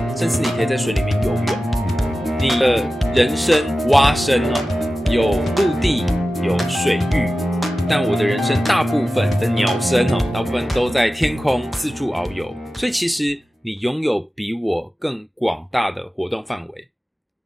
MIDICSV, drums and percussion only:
0, 0, Header, 1, 2, 480
1, 0, Start_track
1, 0, Key_signature, -3, "major"
1, 0, Tempo, 512821
1, 1863, Time_signature, 4, 2, 24, 8
1, 13922, End_track
2, 0, Start_track
2, 0, Title_t, "Drums"
2, 85, Note_on_c, 9, 82, 40
2, 179, Note_off_c, 9, 82, 0
2, 189, Note_on_c, 9, 82, 90
2, 283, Note_off_c, 9, 82, 0
2, 315, Note_on_c, 9, 45, 82
2, 324, Note_on_c, 9, 82, 49
2, 409, Note_off_c, 9, 45, 0
2, 418, Note_off_c, 9, 82, 0
2, 423, Note_on_c, 9, 39, 92
2, 436, Note_on_c, 9, 82, 58
2, 517, Note_off_c, 9, 39, 0
2, 529, Note_off_c, 9, 82, 0
2, 569, Note_on_c, 9, 82, 43
2, 663, Note_off_c, 9, 82, 0
2, 808, Note_on_c, 9, 82, 52
2, 901, Note_off_c, 9, 82, 0
2, 902, Note_on_c, 9, 36, 127
2, 912, Note_on_c, 9, 82, 66
2, 995, Note_off_c, 9, 36, 0
2, 1006, Note_off_c, 9, 82, 0
2, 1039, Note_on_c, 9, 45, 87
2, 1044, Note_on_c, 9, 82, 44
2, 1132, Note_off_c, 9, 45, 0
2, 1138, Note_off_c, 9, 82, 0
2, 1146, Note_on_c, 9, 36, 58
2, 1153, Note_on_c, 9, 82, 89
2, 1240, Note_off_c, 9, 36, 0
2, 1246, Note_off_c, 9, 82, 0
2, 1278, Note_on_c, 9, 82, 48
2, 1372, Note_off_c, 9, 82, 0
2, 1389, Note_on_c, 9, 39, 100
2, 1392, Note_on_c, 9, 82, 57
2, 1483, Note_off_c, 9, 39, 0
2, 1485, Note_off_c, 9, 82, 0
2, 1530, Note_on_c, 9, 82, 44
2, 1618, Note_on_c, 9, 36, 106
2, 1624, Note_off_c, 9, 82, 0
2, 1642, Note_on_c, 9, 82, 86
2, 1711, Note_off_c, 9, 36, 0
2, 1735, Note_off_c, 9, 82, 0
2, 1768, Note_on_c, 9, 45, 77
2, 1768, Note_on_c, 9, 82, 50
2, 1861, Note_off_c, 9, 82, 0
2, 1861, Note_on_c, 9, 36, 115
2, 1862, Note_off_c, 9, 45, 0
2, 1883, Note_on_c, 9, 82, 67
2, 1954, Note_off_c, 9, 36, 0
2, 1976, Note_off_c, 9, 82, 0
2, 2008, Note_on_c, 9, 82, 39
2, 2101, Note_off_c, 9, 82, 0
2, 2112, Note_on_c, 9, 82, 83
2, 2206, Note_off_c, 9, 82, 0
2, 2241, Note_on_c, 9, 45, 75
2, 2246, Note_on_c, 9, 82, 48
2, 2335, Note_off_c, 9, 45, 0
2, 2340, Note_off_c, 9, 82, 0
2, 2348, Note_on_c, 9, 39, 89
2, 2356, Note_on_c, 9, 82, 63
2, 2441, Note_off_c, 9, 39, 0
2, 2450, Note_off_c, 9, 82, 0
2, 2485, Note_on_c, 9, 82, 44
2, 2578, Note_off_c, 9, 82, 0
2, 2593, Note_on_c, 9, 82, 88
2, 2687, Note_off_c, 9, 82, 0
2, 2725, Note_on_c, 9, 82, 52
2, 2818, Note_off_c, 9, 82, 0
2, 2820, Note_on_c, 9, 36, 126
2, 2830, Note_on_c, 9, 82, 61
2, 2914, Note_off_c, 9, 36, 0
2, 2924, Note_off_c, 9, 82, 0
2, 2961, Note_on_c, 9, 45, 78
2, 2971, Note_on_c, 9, 82, 42
2, 3055, Note_off_c, 9, 45, 0
2, 3064, Note_off_c, 9, 82, 0
2, 3077, Note_on_c, 9, 82, 84
2, 3171, Note_off_c, 9, 82, 0
2, 3205, Note_on_c, 9, 82, 48
2, 3299, Note_off_c, 9, 82, 0
2, 3300, Note_on_c, 9, 39, 88
2, 3306, Note_on_c, 9, 82, 63
2, 3394, Note_off_c, 9, 39, 0
2, 3399, Note_off_c, 9, 82, 0
2, 3446, Note_on_c, 9, 82, 43
2, 3539, Note_off_c, 9, 82, 0
2, 3551, Note_on_c, 9, 82, 88
2, 3634, Note_off_c, 9, 82, 0
2, 3634, Note_on_c, 9, 82, 63
2, 3674, Note_on_c, 9, 45, 76
2, 3688, Note_off_c, 9, 82, 0
2, 3688, Note_on_c, 9, 82, 52
2, 3717, Note_off_c, 9, 82, 0
2, 3717, Note_on_c, 9, 82, 58
2, 3768, Note_off_c, 9, 45, 0
2, 3784, Note_on_c, 9, 36, 108
2, 3797, Note_off_c, 9, 82, 0
2, 3797, Note_on_c, 9, 82, 67
2, 3878, Note_off_c, 9, 36, 0
2, 3891, Note_off_c, 9, 82, 0
2, 3924, Note_on_c, 9, 82, 40
2, 4018, Note_off_c, 9, 82, 0
2, 4029, Note_on_c, 9, 82, 79
2, 4122, Note_off_c, 9, 82, 0
2, 4161, Note_on_c, 9, 82, 44
2, 4254, Note_off_c, 9, 82, 0
2, 4269, Note_on_c, 9, 82, 56
2, 4270, Note_on_c, 9, 39, 92
2, 4362, Note_off_c, 9, 82, 0
2, 4364, Note_off_c, 9, 39, 0
2, 4397, Note_on_c, 9, 45, 82
2, 4409, Note_on_c, 9, 82, 40
2, 4490, Note_off_c, 9, 45, 0
2, 4503, Note_off_c, 9, 82, 0
2, 4511, Note_on_c, 9, 82, 85
2, 4605, Note_off_c, 9, 82, 0
2, 4641, Note_on_c, 9, 82, 52
2, 4735, Note_off_c, 9, 82, 0
2, 4740, Note_on_c, 9, 36, 120
2, 4753, Note_on_c, 9, 82, 50
2, 4833, Note_off_c, 9, 36, 0
2, 4846, Note_off_c, 9, 82, 0
2, 4887, Note_on_c, 9, 82, 42
2, 4941, Note_off_c, 9, 82, 0
2, 4941, Note_on_c, 9, 82, 31
2, 4981, Note_on_c, 9, 36, 57
2, 4984, Note_off_c, 9, 82, 0
2, 4984, Note_on_c, 9, 82, 82
2, 4991, Note_off_c, 9, 82, 0
2, 4991, Note_on_c, 9, 82, 28
2, 5074, Note_off_c, 9, 36, 0
2, 5084, Note_off_c, 9, 82, 0
2, 5112, Note_on_c, 9, 45, 78
2, 5128, Note_on_c, 9, 82, 41
2, 5205, Note_off_c, 9, 45, 0
2, 5221, Note_on_c, 9, 39, 86
2, 5222, Note_off_c, 9, 82, 0
2, 5227, Note_on_c, 9, 82, 61
2, 5314, Note_off_c, 9, 39, 0
2, 5321, Note_off_c, 9, 82, 0
2, 5367, Note_on_c, 9, 82, 40
2, 5460, Note_off_c, 9, 82, 0
2, 5465, Note_on_c, 9, 36, 88
2, 5558, Note_off_c, 9, 36, 0
2, 5595, Note_on_c, 9, 82, 55
2, 5689, Note_off_c, 9, 82, 0
2, 5692, Note_on_c, 9, 36, 118
2, 5704, Note_on_c, 9, 82, 58
2, 5786, Note_off_c, 9, 36, 0
2, 5798, Note_off_c, 9, 82, 0
2, 5945, Note_on_c, 9, 82, 81
2, 6039, Note_off_c, 9, 82, 0
2, 6077, Note_on_c, 9, 82, 46
2, 6171, Note_off_c, 9, 82, 0
2, 6177, Note_on_c, 9, 39, 92
2, 6181, Note_on_c, 9, 82, 55
2, 6217, Note_off_c, 9, 82, 0
2, 6217, Note_on_c, 9, 82, 47
2, 6251, Note_off_c, 9, 82, 0
2, 6251, Note_on_c, 9, 82, 40
2, 6270, Note_off_c, 9, 39, 0
2, 6287, Note_off_c, 9, 82, 0
2, 6287, Note_on_c, 9, 82, 32
2, 6319, Note_off_c, 9, 82, 0
2, 6319, Note_on_c, 9, 82, 41
2, 6412, Note_off_c, 9, 82, 0
2, 6426, Note_on_c, 9, 82, 77
2, 6520, Note_off_c, 9, 82, 0
2, 6555, Note_on_c, 9, 45, 74
2, 6563, Note_on_c, 9, 82, 48
2, 6648, Note_off_c, 9, 45, 0
2, 6657, Note_off_c, 9, 82, 0
2, 6661, Note_on_c, 9, 36, 113
2, 6678, Note_on_c, 9, 82, 67
2, 6754, Note_off_c, 9, 36, 0
2, 6771, Note_off_c, 9, 82, 0
2, 6804, Note_on_c, 9, 82, 43
2, 6897, Note_off_c, 9, 82, 0
2, 6915, Note_on_c, 9, 82, 78
2, 7009, Note_off_c, 9, 82, 0
2, 7043, Note_on_c, 9, 82, 50
2, 7137, Note_off_c, 9, 82, 0
2, 7146, Note_on_c, 9, 39, 98
2, 7156, Note_on_c, 9, 82, 52
2, 7240, Note_off_c, 9, 39, 0
2, 7250, Note_off_c, 9, 82, 0
2, 7285, Note_on_c, 9, 45, 80
2, 7290, Note_on_c, 9, 82, 40
2, 7378, Note_off_c, 9, 45, 0
2, 7384, Note_off_c, 9, 82, 0
2, 7402, Note_on_c, 9, 82, 76
2, 7496, Note_off_c, 9, 82, 0
2, 7528, Note_on_c, 9, 82, 56
2, 7622, Note_off_c, 9, 82, 0
2, 7636, Note_on_c, 9, 82, 65
2, 7729, Note_off_c, 9, 82, 0
2, 7773, Note_on_c, 9, 82, 41
2, 7844, Note_off_c, 9, 82, 0
2, 7844, Note_on_c, 9, 82, 36
2, 7883, Note_off_c, 9, 82, 0
2, 7883, Note_on_c, 9, 82, 74
2, 7925, Note_off_c, 9, 82, 0
2, 7925, Note_on_c, 9, 82, 28
2, 8003, Note_on_c, 9, 45, 81
2, 8010, Note_off_c, 9, 82, 0
2, 8010, Note_on_c, 9, 82, 45
2, 8096, Note_off_c, 9, 45, 0
2, 8104, Note_off_c, 9, 82, 0
2, 8109, Note_on_c, 9, 39, 98
2, 8120, Note_on_c, 9, 82, 62
2, 8203, Note_off_c, 9, 39, 0
2, 8214, Note_off_c, 9, 82, 0
2, 8241, Note_on_c, 9, 82, 44
2, 8303, Note_off_c, 9, 82, 0
2, 8303, Note_on_c, 9, 82, 84
2, 8397, Note_off_c, 9, 82, 0
2, 8491, Note_on_c, 9, 82, 47
2, 8518, Note_off_c, 9, 82, 0
2, 8518, Note_on_c, 9, 82, 34
2, 8561, Note_off_c, 9, 82, 0
2, 8561, Note_on_c, 9, 82, 29
2, 8598, Note_off_c, 9, 82, 0
2, 8598, Note_on_c, 9, 82, 29
2, 8642, Note_off_c, 9, 82, 0
2, 8642, Note_on_c, 9, 82, 22
2, 8663, Note_off_c, 9, 82, 0
2, 8663, Note_on_c, 9, 82, 35
2, 8678, Note_off_c, 9, 82, 0
2, 8678, Note_on_c, 9, 82, 17
2, 8718, Note_on_c, 9, 45, 79
2, 8731, Note_off_c, 9, 82, 0
2, 8731, Note_on_c, 9, 82, 49
2, 8781, Note_off_c, 9, 82, 0
2, 8781, Note_on_c, 9, 82, 52
2, 8812, Note_off_c, 9, 45, 0
2, 8831, Note_off_c, 9, 82, 0
2, 8831, Note_on_c, 9, 82, 88
2, 8924, Note_off_c, 9, 82, 0
2, 8972, Note_on_c, 9, 82, 46
2, 9060, Note_on_c, 9, 39, 95
2, 9066, Note_off_c, 9, 82, 0
2, 9073, Note_on_c, 9, 82, 54
2, 9153, Note_off_c, 9, 39, 0
2, 9166, Note_off_c, 9, 82, 0
2, 9204, Note_on_c, 9, 82, 42
2, 9298, Note_off_c, 9, 82, 0
2, 9311, Note_on_c, 9, 82, 78
2, 9404, Note_off_c, 9, 82, 0
2, 9436, Note_on_c, 9, 45, 92
2, 9440, Note_on_c, 9, 82, 53
2, 9529, Note_off_c, 9, 45, 0
2, 9533, Note_off_c, 9, 82, 0
2, 9544, Note_on_c, 9, 82, 60
2, 9547, Note_on_c, 9, 36, 98
2, 9638, Note_off_c, 9, 82, 0
2, 9641, Note_off_c, 9, 36, 0
2, 9687, Note_on_c, 9, 82, 43
2, 9780, Note_off_c, 9, 82, 0
2, 9791, Note_on_c, 9, 82, 67
2, 9885, Note_off_c, 9, 82, 0
2, 9924, Note_on_c, 9, 82, 46
2, 10017, Note_off_c, 9, 82, 0
2, 10023, Note_on_c, 9, 39, 94
2, 10025, Note_on_c, 9, 36, 100
2, 10038, Note_on_c, 9, 82, 48
2, 10117, Note_off_c, 9, 39, 0
2, 10119, Note_off_c, 9, 36, 0
2, 10132, Note_off_c, 9, 82, 0
2, 10165, Note_on_c, 9, 82, 41
2, 10259, Note_off_c, 9, 82, 0
2, 10273, Note_on_c, 9, 82, 76
2, 10367, Note_off_c, 9, 82, 0
2, 10411, Note_on_c, 9, 82, 47
2, 10504, Note_off_c, 9, 82, 0
2, 10505, Note_on_c, 9, 36, 104
2, 10513, Note_on_c, 9, 82, 57
2, 10599, Note_off_c, 9, 36, 0
2, 10607, Note_off_c, 9, 82, 0
2, 10642, Note_on_c, 9, 82, 36
2, 10735, Note_off_c, 9, 82, 0
2, 10746, Note_on_c, 9, 82, 73
2, 10840, Note_off_c, 9, 82, 0
2, 10885, Note_on_c, 9, 82, 43
2, 10979, Note_off_c, 9, 82, 0
2, 10984, Note_on_c, 9, 36, 98
2, 10987, Note_on_c, 9, 39, 93
2, 10990, Note_on_c, 9, 82, 49
2, 11078, Note_off_c, 9, 36, 0
2, 11081, Note_off_c, 9, 39, 0
2, 11084, Note_off_c, 9, 82, 0
2, 11129, Note_on_c, 9, 82, 33
2, 11223, Note_off_c, 9, 82, 0
2, 11379, Note_on_c, 9, 82, 44
2, 11469, Note_off_c, 9, 82, 0
2, 11469, Note_on_c, 9, 36, 94
2, 11469, Note_on_c, 9, 82, 53
2, 11562, Note_off_c, 9, 36, 0
2, 11563, Note_off_c, 9, 82, 0
2, 11603, Note_on_c, 9, 82, 39
2, 11696, Note_off_c, 9, 82, 0
2, 11848, Note_on_c, 9, 82, 46
2, 11939, Note_on_c, 9, 39, 94
2, 11942, Note_off_c, 9, 82, 0
2, 11947, Note_on_c, 9, 36, 90
2, 11954, Note_on_c, 9, 82, 49
2, 12032, Note_off_c, 9, 39, 0
2, 12041, Note_off_c, 9, 36, 0
2, 12047, Note_off_c, 9, 82, 0
2, 12089, Note_on_c, 9, 82, 36
2, 12182, Note_off_c, 9, 82, 0
2, 12188, Note_on_c, 9, 82, 73
2, 12281, Note_off_c, 9, 82, 0
2, 12317, Note_on_c, 9, 82, 44
2, 12411, Note_off_c, 9, 82, 0
2, 12427, Note_on_c, 9, 36, 89
2, 12429, Note_on_c, 9, 82, 50
2, 12521, Note_off_c, 9, 36, 0
2, 12523, Note_off_c, 9, 82, 0
2, 12559, Note_on_c, 9, 82, 37
2, 12653, Note_off_c, 9, 82, 0
2, 12672, Note_on_c, 9, 82, 75
2, 12765, Note_off_c, 9, 82, 0
2, 12804, Note_on_c, 9, 82, 40
2, 12898, Note_off_c, 9, 82, 0
2, 12899, Note_on_c, 9, 39, 86
2, 12906, Note_on_c, 9, 36, 86
2, 12916, Note_on_c, 9, 82, 53
2, 12992, Note_off_c, 9, 39, 0
2, 12999, Note_off_c, 9, 36, 0
2, 13010, Note_off_c, 9, 82, 0
2, 13048, Note_on_c, 9, 82, 38
2, 13142, Note_off_c, 9, 82, 0
2, 13156, Note_on_c, 9, 82, 33
2, 13201, Note_off_c, 9, 82, 0
2, 13201, Note_on_c, 9, 82, 37
2, 13237, Note_off_c, 9, 82, 0
2, 13237, Note_on_c, 9, 82, 46
2, 13292, Note_off_c, 9, 82, 0
2, 13292, Note_on_c, 9, 82, 53
2, 13317, Note_off_c, 9, 82, 0
2, 13317, Note_on_c, 9, 82, 60
2, 13362, Note_off_c, 9, 82, 0
2, 13362, Note_on_c, 9, 82, 63
2, 13456, Note_off_c, 9, 82, 0
2, 13922, End_track
0, 0, End_of_file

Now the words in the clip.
甚至你可以在水里面游泳。你的人生蛙生哦，有陆地，有水域，但我的人生大部分的鸟生哦，大部分都在天空四处遨游，所以其实。”你拥有比我更广大的活动范围。